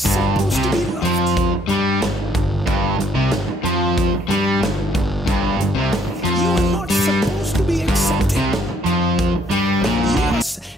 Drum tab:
HH |x-x-x-x-x-x-x-x-|x-x-x-x-x-x-x-x-|x-x-x-x-x-x-x-x-|x-x-x-x-x-x-x-x-|
SD |----o-------o---|----o-------o---|----o------oo---|----o-------o---|
BD |o-------o-----o-|o-------o-----o-|o-------o-----o-|o-o-----o-----o-|